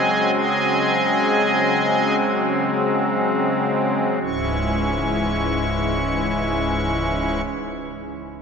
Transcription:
Already playing: C#3 F#3 G#3 C4 G#4 D#5 G#5
0.34 G#4 D#5 G#5
4.23 C#1 C#2 G#2 E3 G#3 C#4 E4 C#6

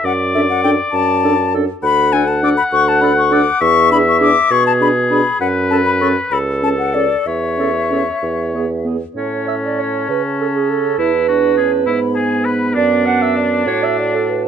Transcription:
0.04 F#2 D5 F#5
0.34 D4 A4 E5
0.49 F#5
0.64 D4 A4 G5
0.92 F#2 A5
1.24 D4 A4
1.54 D4 A4
1.83 D2 F#5 B5
2.13 D4 A4 G#5
2.28 A5
2.43 D4 A4 D6
2.57 B5
2.72 D2 C#6
2.88 A5
3.01 D4 A4 B5
3.18 C#6
3.30 D4 A4 D6
3.61 E2 E5 C#6
3.90 D4 G#4 B5
4.08 C#6
4.20 D4 G#4 D6
4.51 B2 G#4 C#6
4.67 A5
4.81 D4 G#4 B5
5.10 D4 G#4 B5
5.41 F#2 B4 F#5
5.70 C#4 A4 A5
5.85 B5
6.01 C#4 A4 C#6
6.31 C#2 A4 B5
6.62 C#4 A4 A5
6.78 F#5
6.94 C#4 A4 D5
7.26 E2 C#5 E5
7.58 C#4 A4
7.90 C#4 A4
8.23 E2
8.54 B3 G#4
8.85 B3 G#4
9.16 A2 C#4 C#5 A5
9.48 E5
9.64 D5
9.79 C#5
10.08 C#3 B4
10.40 A4
10.55 G#4
10.70 A4
10.98 E2 E4 B4
11.28 D4 F#4
11.57 C#4 G#4
11.86 G#2 B3 E4 B5
12.15 G#4 G#5
12.45 B4 B5
12.74 F#2 D4 D5 A5
13.06 F#5
13.22 E5
13.37 D5
13.66 A2 F#4 C#5
13.83 E5
13.98 D5
14.15 A4
14.29 B4

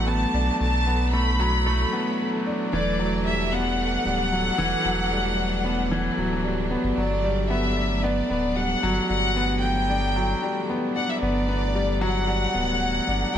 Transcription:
Already playing: A1 E3 F#3 A3 B3 D4
0.07 B3 A5
0.34 B1 D4
0.60 B1 A5
0.87 B3
1.13 A3 B5
1.40 F#3
1.66 A3
1.93 B3
2.46 D4
2.73 E1 E3 D5
2.99 F#3
3.26 G3 E5
3.52 B3 F#5
4.05 D1 G3
4.32 F#3
4.58 E1 E3
4.85 E1 F#3
5.11 G3
5.65 B3
5.91 E3
6.17 D1 F#3
6.44 G3
6.71 B3
6.84 G1
6.97 G1 E3 F#3 D5
7.24 G3
7.50 B3 E5
7.77 D4
8.04 B3 D5
8.30 D1 B3
8.57 G3 F#5
8.83 G1 F#3
9.09 G1 G3 F#5
9.36 B3
9.63 G5
9.89 D4
10.16 F#3
10.43 G3
10.70 B3
10.96 D4 F#5
11.09 E5
11.22 G1 B3 D5
11.49 B3
11.75 G3
12.01 F#3 F#5
12.28 G3
12.55 D1 B3
13.08 G1 D4
13.34 F#3

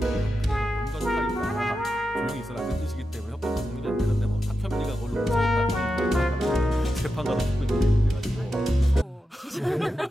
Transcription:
0.01 A#3 D#4 G#4 B4, muted upright bass stroke, kick, crash
0.15 G#1
0.44 kick, ride
0.48 G#4
0.87 open hi-hat
1.00 F#3 B3 F4 G#4, closed hi-hat
1.04 A#4
1.29 D#2, open hi-hat
1.35 F#4
1.43 G#1, open hi-hat
1.49 G#4
1.76 A#4
1.85 closed hi-hat
2.15 G#3 C#4 F#4 A#4
2.29 closed hi-hat
2.57 G#3 C#4 F#4 C#5, open hi-hat
2.71 D#2, open hi-hat
3.13 closed hi-hat
3.42 G#3 C#4 F#4 A#4, open hi-hat
3.56 A#1, closed hi-hat
3.85 F#3 B3 F4 G#4
3.99 G#1, open hi-hat
4.42 closed hi-hat
4.71 G#3 C#4 F#4 A#4, open hi-hat
4.84 open hi-hat
5.13 A1 A#3 D#4 G#4 B4
5.27 G#1 A#3 A#4, ride
5.69 D#2 F#3 F#4, hi-hat pedal, ride
5.97 F#3 B3 F4 G#4, ride
6.11 C#2 F4, hi-hat pedal, ride
6.16 F3
6.40 G#3 C#4 F#4 G#4, snare, ride
6.44 D#3 D#4
6.54 B1, ride
6.70 snare
6.84 snare
6.97 A#1, hi-hat pedal, ride
7.25 G#3 C#4 F#4 A#4, ride
7.39 F#1, hi-hat pedal, ride
7.69 F#3 B3 F4 G#4, ride
7.81 G#1, ride
8.10 muted upright bass stroke, ride
8.23 B1, hi-hat pedal, ride
8.52 B3 F4 A#4 C#5, ride
8.66 C#2, hi-hat pedal, ride
8.81 snare
8.95 A#3 D#4 G#4 B4, snare

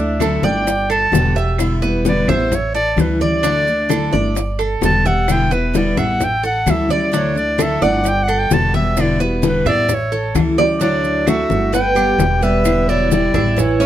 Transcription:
Already playing: D2 D4 E4 E5
0.00 A3
0.20 D3 F#3 A3 D4 E4 A4, high bongo, high conga, claves, maracas
0.43 G1 A3 D4 E4 D5 G5, high conga, maracas
0.67 muted steel-string acoustic guitar stroke, high bongo, high conga, maracas
0.90 A4 A5, high conga, claves, maracas
1.12 E1 D3 G3 B3 G4, high bongo, low bongo, high conga, maracas
1.35 G3 B3 G4 E5, maracas
1.58 B2 D3 G3 B3 E4, high bongo, high conga, claves, maracas
1.82 G3 B3 E4 B4, high bongo, high conga, maracas
2.05 B2 D3 G3 B3 E4, high bongo, high conga, maracas
2.09 D5
2.27 A1 G3 B3 E4 C5 E5, high conga, low conga, claves, maracas
2.52 C#5, muted steel-string acoustic guitar stroke, high bongo, high conga, low conga, maracas
2.75 A4 D5, high bongo, high conga, maracas
2.97 D2 E3 G3 C#4 E4, high bongo, low bongo, high conga, claves, maracas
3.01 B4
3.20 G3 C#4 E4 D5, high bongo, high conga, maracas
3.43 D3 F#3 A3 D4 E4, high bongo, high conga, maracas
3.67 A3 D4 E4, high conga, maracas
3.89 D3 F#3 A3 D4 E4 A4, high bongo, high conga, claves, maracas
4.11 G1 A3 D4 E4 D5, high conga, maracas
4.35 muted steel-string acoustic guitar stroke, high bongo, high conga, maracas
4.59 A4, high conga, claves, maracas
4.81 E1 D3 G3 B3 G4, high bongo, low bongo, high conga, maracas
4.85 A5
5.05 G3 B3 G4 E5 F#5, high conga, maracas
5.28 B2 D3 G3 B3 E4 G5, high bongo, claves, maracas
5.50 G3 B3 E4 B4, high bongo, high conga, maracas
5.74 B2 D3 G3 B3 E4 D5, high bongo, high conga, maracas
5.97 A1 G3 B3 E4 E5 F#5, high conga, low conga, claves, maracas
6.20 muted steel-string acoustic guitar stroke, high bongo, high conga, low conga, maracas
6.24 G5
6.43 A4 F#5, high bongo, high conga, maracas
6.66 D2 E3 G3 C#4 E4, high bongo, low bongo, high conga, claves, maracas
6.70 E5
6.89 G3 C#4 E4 D5, high bongo, high conga, maracas
7.12 D3 F#3 A3 D4 E4, high bongo, high conga, maracas
7.17 C#5
7.35 A3 D4 E4 D5, high conga, maracas
7.58 D3 F#3 A3 D4 E4 A4, high bongo, high conga, claves, maracas
7.62 E5
7.81 G1 A3 D4 E4 D5 F#5, high conga, maracas
8.04 muted steel-string acoustic guitar stroke, high bongo, high conga, maracas
8.08 G5
8.23 F#5
8.28 A4, high conga, claves, maracas
8.39 G5
8.50 E1 D3 G3 B3 G4 A5, high bongo, low bongo, high conga, maracas
8.74 G3 B3 G4 E5, high conga, maracas
8.97 B2 D3 G3 B3 E4 D5, high bongo, claves, maracas
9.19 G3 B3 E4 F#4 B4, high bongo, high conga, maracas
9.42 B2 D3 G3 B3 E4, high bongo, high conga, maracas
9.47 B4
9.65 A1 G3 B3 E4 D5 E5, high conga, low conga, claves, maracas
9.88 muted steel-string acoustic guitar stroke, high bongo, high conga, low conga, maracas
9.94 C#5
10.12 A4, high bongo, high conga, maracas
10.35 D2 E3 G3 C#4 E4, high bongo, high conga, claves, maracas
10.58 G3 C#4 E4 D5, low bongo, maracas
10.80 D3 F#3 A3 D4 E4 D5, high bongo, high conga, maracas
11.04 high conga, maracas
11.27 F#3 A3 D4 E4 F#4 E5, high bongo, high conga, claves, maracas
11.50 G1, high conga, maracas
11.72 B3 B4 G5, muted steel-string acoustic guitar stroke, high bongo, high conga, maracas
11.95 G3 B3 G4, high conga, claves, maracas
12.18 E1 D3 G3 B3 G4, high bongo, low bongo, high conga, maracas
12.41 G3 B3 G4 B4 E5, maracas
12.64 B2 D3 G3 B3 E4, high bongo, high conga, claves, maracas
12.89 F#3 E4 D5, high bongo, high conga, maracas
13.10 D3 G3 B3 E4 D5, high bongo, high conga, maracas
13.34 A1 E4, high conga, low conga, claves, maracas
13.56 E3 C#5, muted steel-string acoustic guitar stroke, high bongo, high conga, low conga, maracas
13.80 G3 C#4 E4, high bongo, high conga, maracas

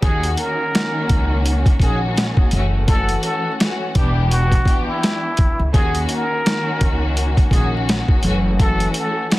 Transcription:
0.01 D#2 D#3 A#3 C#4 F#4 G#4, kick, closed hi-hat
0.23 closed hi-hat
0.37 A#4, closed hi-hat
0.74 D#3 A#3 C#4 F#4, snare, closed hi-hat
1.09 C#2, kick, closed hi-hat
1.46 closed hi-hat
1.66 kick, closed hi-hat
1.79 A#1 D#3 A#3 C#4 F#4 G#4, kick, closed hi-hat
2.17 snare, closed hi-hat
2.37 kick
2.51 F#1 E3 A3 C#4 F#4, closed hi-hat
2.88 E3 A3 C#4 F#4 A4, kick, closed hi-hat
3.09 closed hi-hat
3.23 A4, closed hi-hat
3.59 E3 A3 C#4 F#4, snare, closed hi-hat
3.95 E1 E3 B3 D4 G4, kick, closed hi-hat
4.29 F#4, closed hi-hat
4.52 kick, closed hi-hat
4.65 E3 B3 D4 G4, kick, closed hi-hat
4.87 E4
5.03 snare, closed hi-hat
5.37 kick, closed hi-hat
5.59 C#2
5.73 D#2 D#3 A#3 C#4 F#4 G#4, kick, closed hi-hat
5.95 closed hi-hat
6.09 A#4, closed hi-hat
6.45 D#3 A#3 C#4 F#4, snare, closed hi-hat
6.81 C#2, kick, closed hi-hat
7.17 closed hi-hat
7.37 kick, closed hi-hat
7.51 A#1 D#3 A#3 C#4 F#4 G#4, kick, closed hi-hat
7.89 snare, closed hi-hat
8.08 kick
8.23 F#1 E3 A3 C#4 F#4, closed hi-hat
8.59 E3 A3 C#4 F#4 A4, kick, closed hi-hat
8.80 closed hi-hat
8.94 A4, closed hi-hat
9.31 E3 A3 C#4 F#4, snare, closed hi-hat

